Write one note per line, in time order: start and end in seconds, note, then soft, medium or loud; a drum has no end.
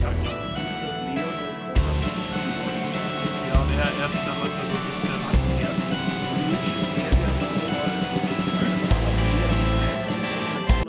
0.00 0.22 E1 medium
0.00 1.47 E2 medium
0.00 1.73 D3 medium
0.00 0.57 A3 medium
0.00 5.30 A3 medium
0.00 0.86 D4 medium
0.00 0.87 E4 medium
0.00 1.73 E4 medium
0.00 1.72 B4 medium
0.26 1.75 E3 medium
0.26 0.56 D5 medium
0.26 0.56 E5 medium
0.56 1.45 A3 medium
0.56 0.87 E5 medium
0.56 1.12 F#5 medium
0.56 snare medium
0.56 closed hi-hat medium
0.86 2.66 D4 medium
0.86 3.45 A4 medium
1.16 1.76 E4 medium
1.16 1.76 E5 medium
1.16 1.72 E5 medium
1.16 snare medium
1.16 closed hi-hat medium
1.45 2.35 A3 medium
1.76 2.00 D2 medium
1.76 2.05 D3 medium
1.76 1.83 D3 medium
1.76 5.30 D3 medium
1.76 1.85 A3 medium
1.76 5.30 C4 medium
1.76 5.30 F#4 medium
1.76 2.36 C5 medium
1.76 kick loud
1.76 snare medium
1.76 crash medium
1.83 1.90 D3 medium
1.83 1.93 A3 soft
1.90 1.98 D3 medium
1.90 1.99 A3 medium
1.99 2.06 D3 soft
1.99 2.07 A3 medium
2.03 3.54 D3 medium
2.03 2.14 D3 medium
2.03 2.33 E5 loud
2.03 snare medium
2.07 2.15 A3 medium
2.15 2.22 D3 medium
2.15 2.22 A3 medium
2.22 2.29 D3 medium
2.22 2.30 A3 medium
2.30 2.37 D3 medium
2.30 2.39 A3 medium
2.30 2.94 F#5 medium
2.36 2.45 D3 medium
2.36 3.25 A3 medium
2.36 2.46 A3 medium
2.36 3.45 C5 medium
2.36 snare medium
2.36 closed hi-hat medium
2.46 2.52 D3 medium
2.46 2.52 A3 medium
2.53 2.60 D3 medium
2.53 2.60 A3 medium
2.60 2.68 D3 medium
2.60 2.69 A3 medium
2.66 2.76 D3 medium
2.66 2.77 A3 medium
2.66 4.44 C4 medium
2.66 snare medium
2.76 2.83 D3 medium
2.76 2.85 A3 medium
2.83 2.91 D3 medium
2.83 2.92 A3 medium
2.91 2.98 D3 medium
2.91 2.99 A3 medium
2.91 3.50 E5 medium
2.91 snare medium
2.91 closed hi-hat medium
2.96 3.06 D3 medium
2.96 3.07 A3 medium
2.96 4.45 F#4 medium
3.07 3.14 D3 medium
3.07 3.15 A3 medium
3.14 3.21 D3 medium
3.14 3.22 A3 medium
3.22 3.30 D3 medium
3.22 3.30 A3 medium
3.22 snare medium
3.26 3.36 D3 medium
3.26 4.14 A3 medium
3.31 3.38 A3 medium
3.37 3.44 D3 medium
3.37 3.46 A3 medium
3.44 3.52 D3 medium
3.44 3.54 A3 medium
3.54 3.79 D2 loud
3.54 3.61 D3 medium
3.54 3.84 D3 medium
3.54 3.63 A3 medium
3.54 kick loud
3.54 snare medium
3.54 closed hi-hat medium
3.61 3.69 D3 medium
3.61 3.70 A3 medium
3.70 3.77 D3 medium
3.70 3.78 A3 medium
3.77 3.84 D3 medium
3.77 3.86 A3 medium
3.83 3.92 D3 medium
3.83 5.34 D3 medium
3.83 3.94 A3 medium
3.83 4.13 D5 medium
3.83 4.14 D5 medium
3.83 snare loud
3.92 4.00 D3 medium
3.92 4.02 A3 medium
4.01 4.08 D3 medium
4.01 4.09 A3 medium
4.09 4.15 D3 medium
4.09 4.17 A3 medium
4.13 4.24 D3 medium
4.13 5.03 A3 medium
4.13 4.70 E5 medium
4.13 4.44 E5 medium
4.13 snare medium
4.13 closed hi-hat medium
4.18 4.24 A3 medium
4.25 4.32 D3 medium
4.25 4.32 A3 medium
4.32 4.39 D3 medium
4.32 4.40 A3 medium
4.40 4.47 D3 medium
4.40 4.47 A3 medium
4.40 snare medium
4.45 4.54 D3 medium
4.45 4.56 A3 medium
4.45 6.23 C4 medium
4.45 4.74 A4 medium
4.55 4.63 D3 medium
4.55 4.63 A3 medium
4.63 4.71 D3 medium
4.63 4.70 A3 medium
4.70 4.78 D3 medium
4.70 4.78 A3 medium
4.70 5.28 D5 medium
4.70 snare medium
4.70 closed hi-hat medium
4.75 4.86 D3 medium
4.75 5.34 F#4 medium
4.75 5.34 D5 medium
4.79 4.86 A3 medium
4.87 4.94 D3 medium
4.87 4.95 A3 medium
4.95 5.01 D3 medium
4.95 5.03 A3 medium
5.02 5.09 D3 soft
5.02 5.09 A3 medium
5.02 5.34 A3 medium
5.02 snare loud
5.09 5.17 D3 medium
5.09 5.17 A3 medium
5.17 5.25 D3 soft
5.17 5.25 A3 medium
5.26 5.33 D3 medium
5.26 5.34 A3 medium
5.33 5.58 C2 loud
5.33 5.40 C3 medium
5.33 8.87 C3 medium
5.33 6.83 C3 medium
5.33 5.42 E3 loud
5.33 8.87 G3 medium
5.33 8.87 E4 medium
5.33 5.93 C5 medium
5.33 kick loud
5.33 snare medium
5.41 5.47 C3 medium
5.41 5.49 E3 medium
5.48 5.55 C3 medium
5.48 5.56 E3 medium
5.48 snare medium
5.56 5.64 C3 medium
5.56 5.64 E3 medium
5.62 5.71 C3 medium
5.62 7.42 E3 medium
5.62 5.72 E3 medium
5.62 5.92 E5 loud
5.62 snare medium
5.72 5.79 C3 medium
5.72 5.80 E3 medium
5.78 5.86 C3 medium
5.78 5.88 E3 medium
5.78 snare loud
5.87 5.94 C3 medium
5.87 5.94 E3 medium
5.92 6.01 C3 medium
5.92 6.02 E3 medium
5.92 6.82 G3 medium
5.92 7.03 C5 medium
5.92 6.50 F#5 loud
5.92 snare medium
6.02 6.09 C3 medium
6.02 6.11 E3 medium
6.07 6.17 C3 medium
6.07 6.18 E3 medium
6.07 snare medium
6.17 6.25 C3 medium
6.17 6.26 E3 medium
6.22 6.33 C3 medium
6.22 6.33 E3 medium
6.22 7.72 B3 medium
6.22 snare medium
6.33 6.41 C3 medium
6.33 6.40 E3 medium
6.33 snare medium
6.40 6.47 C3 medium
6.40 6.48 E3 medium
6.48 6.56 C3 medium
6.48 6.56 E3 medium
6.48 7.07 E5 medium
6.52 8.02 E4 medium
6.52 snare medium
6.56 6.63 C3 medium
6.56 6.64 E3 medium
6.64 6.71 C3 medium
6.64 6.71 E3 medium
6.64 snare medium
6.72 6.79 C3 medium
6.72 6.79 E3 medium
6.80 6.86 C3 medium
6.80 6.87 E3 medium
6.80 7.71 G3 medium
6.80 snare loud
6.87 6.94 C3 medium
6.87 6.95 E3 medium
6.95 7.01 C3 medium
6.95 7.02 E3 medium
6.95 snare medium
7.02 7.09 C3 medium
7.02 7.10 E3 medium
7.11 7.36 C2 loud
7.11 7.19 C3 medium
7.11 8.62 C3 medium
7.11 7.20 E3 medium
7.11 kick loud
7.11 snare loud
7.19 7.27 C3 medium
7.19 7.27 E3 medium
7.27 7.34 C3 medium
7.27 7.34 E3 medium
7.27 snare loud
7.34 7.42 C3 medium
7.34 7.43 E3 medium
7.41 7.49 C3 medium
7.41 8.91 E3 medium
7.41 7.49 E3 medium
7.41 7.71 D5 medium
7.41 7.68 E5 medium
7.41 snare loud
7.49 7.57 C3 medium
7.49 7.58 E3 medium
7.56 7.66 C3 medium
7.56 7.66 E3 medium
7.56 snare loud
7.66 7.74 C3 medium
7.66 7.74 E3 medium
7.66 8.26 F#5 loud
7.72 7.82 C3 medium
7.72 7.80 E3 medium
7.72 8.59 G3 medium
7.72 8.02 E5 medium
7.72 snare medium
7.81 7.89 C3 medium
7.81 7.89 E3 medium
7.86 7.97 C3 medium
7.86 7.96 E3 medium
7.86 snare loud
7.96 8.04 C3 medium
7.96 8.04 E3 medium
8.01 8.12 C3 medium
8.01 8.91 B3 medium
8.01 8.32 B4 medium
8.01 snare medium
8.05 8.12 E3 medium
8.12 8.20 C3 medium
8.12 8.19 E3 medium
8.12 snare loud
8.20 8.27 C3 medium
8.20 8.27 E3 medium
8.20 snare loud
8.27 8.35 C3 medium
8.27 8.36 E3 medium
8.27 8.85 E5 medium
8.27 snare loud
8.31 8.91 E4 medium
8.31 8.91 E5 medium
8.36 8.43 C3 medium
8.36 8.43 E3 medium
8.36 snare loud
8.43 8.51 C3 medium
8.43 8.50 E3 medium
8.43 snare loud
8.51 8.58 C3 medium
8.51 8.57 E3 medium
8.51 snare loud
8.58 8.66 C3 medium
8.58 8.66 E3 medium
8.58 8.91 G3 medium
8.58 snare loud
8.67 8.74 C3 medium
8.67 8.74 E3 medium
8.67 snare loud
8.74 8.82 C3 medium
8.74 8.82 E3 medium
8.74 snare loud
8.83 8.90 C3 medium
8.83 8.91 E3 medium
8.83 snare loud
8.89 9.86 A1 loud
8.89 9.50 A2 loud
8.89 9.21 E3 loud
8.89 9.21 A3 loud
8.89 9.22 C4 loud
8.89 9.23 E4 loud
8.89 10.83 G4 medium
8.89 10.83 C5 medium
8.89 9.51 C5 medium
8.89 10.83 E5 medium
8.89 10.83 A5 medium
8.89 kick loud
8.89 crash loud
9.19 9.51 E3 medium
9.19 9.38 A3 medium
9.19 9.36 C4 medium
9.19 9.35 E4 medium
9.19 9.48 D5 loud
9.36 9.51 A3 medium
9.36 9.52 C4 medium
9.36 9.52 E4 medium
9.50 10.25 A2 medium
9.50 9.95 E3 medium
9.50 9.95 A3 loud
9.50 9.94 C4 medium
9.50 9.94 E4 medium
9.50 10.10 C5 medium
9.50 10.09 E5 loud
9.50 snare medium
9.50 closed hi-hat medium
9.79 9.95 E3 medium
9.79 9.95 A3 medium
9.79 9.94 C4 medium
9.79 9.94 E4 medium
9.94 muted overdriven electric guitar stroke medium
9.94 muted distorted electric guitar stroke medium
10.09 10.71 D5 medium
10.09 snare medium
10.09 closed hi-hat medium
10.25 10.40 A3 medium
10.25 10.40 C4 medium
10.25 10.41 E4 medium
10.39 10.55 E3 medium
10.39 10.56 A3 medium
10.39 10.54 C4 medium
10.39 10.54 E4 medium
10.55 muted distorted electric guitar stroke medium
10.55 muted overdriven electric guitar stroke medium
10.67 10.83 A1 loud
10.67 10.83 A2 medium
10.67 10.83 E3 loud
10.67 10.83 A3 loud
10.67 10.83 C5 medium
10.67 kick loud
10.67 closed hi-hat medium
10.71 10.83 C4 loud
10.71 10.83 E4 loud